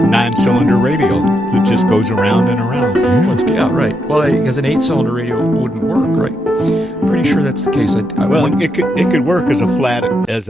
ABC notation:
X:1
M:4/4
L:1/16
Q:"Swing 16ths" 1/4=140
K:Ador
V:1 name="Synth texture"
a16- | a16 | z16 | z16 |
z16 | z16 |]
V:2 name="Felt piano"
G, z2 G, B, D, G, z2 G D, G, z2 G, B, | F, B, z2 B F, B, z2 B, B F B, z2 F | A, C E, A, z2 A E, A, z2 A, C E, A, z | z A E, A, z2 A, C E, A, z2 A E, A, z |
z G, B, D, G, z2 G D, G, z2 G, B, D, G, | z2 B F, B, z2 B, D F, B, z2 B F, z |]